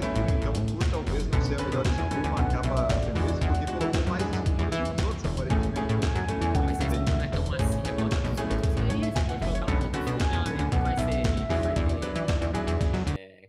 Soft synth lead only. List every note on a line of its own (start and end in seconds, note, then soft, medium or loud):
0.00 0.29 C#5 loud
1.86 2.40 G#5 loud
2.38 2.66 F#5 loud
2.64 2.92 E5 loud
2.91 3.42 D5 medium
3.43 3.91 F#5 medium
6.04 6.57 G#5 loud
6.55 6.83 F#5 loud
6.82 7.35 E5 loud
7.33 7.52 B4 medium
7.52 7.62 C5 medium
7.60 8.64 C#5 loud
10.21 10.69 G#5 loud
10.72 11.00 F#5 loud
10.98 11.24 E5 loud
11.24 11.78 E5 medium
11.76 13.16 D5 loud